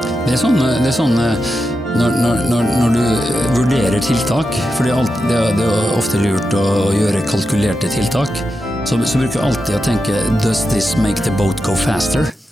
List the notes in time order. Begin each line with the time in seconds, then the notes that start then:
Already playing: D#2 D#3 A#3 F4 C5
0.17 C4
0.34 D4 F4
0.72 C4 D#4
0.90 A3
1.09 D2 D3 A#3 F4
1.29 C2 C3
1.47 D2 D3
1.66 D#2 D#3
1.85 F2 F3 A3 F4 F5
2.04 E4
2.22 C2 C3 C4
2.41 F4
2.59 D2 D3 A#3 G4 E5
2.97 C2 C3 A3 F4
3.15 D4
3.33 A#1 A#2 A#3 C4 D5
3.51 G3
3.69 A#1 A#2 A3 D4 F5
3.87 A#3
4.05 C2 C3 C4 E4 E5
4.43 D2 D3 A#3 F4 D5
4.51 E5
4.58 G4 D5
4.66 E5
4.75 D5
4.81 E2 E3 A4 E5
4.90 D5
4.99 E5
5.06 D5
5.15 E5
5.20 G4
5.24 D5
5.40 E4
5.58 F2 F3 A3 F4 C5
5.78 G3
5.97 D2 D3 A3
6.15 A#3
6.34 F2 F3 A3 D4 D5
6.53 C5
6.73 E2 E3
6.93 D5
7.10 D2 D3 C4 E5
7.49 C2 C3 D5
7.67 C5
7.85 A#1 A#2 G3 A#4
8.25 A1 A2 F3 C5
8.61 C2 C3 G3 E4 E5
8.82 D4
9.01 A#1 A#2
9.18 E4
9.37 A1 A2 C4 F4 D5
9.45 E5
9.53 D5
9.60 E5
9.70 D5
9.76 G1 G2 E4 E5
9.86 D5
9.94 D4
10.13 A1 A2 A3 C4 C5
10.31 F5
10.50 G1 G2 D4 E5
10.68 D5
10.86 A1 A2 C4 C5
11.04 A#3
11.23 G1 G2
11.43 C4
11.61 F1 F2 D4 F5
11.97 A1 A2 C4 D#5
12.15 A#3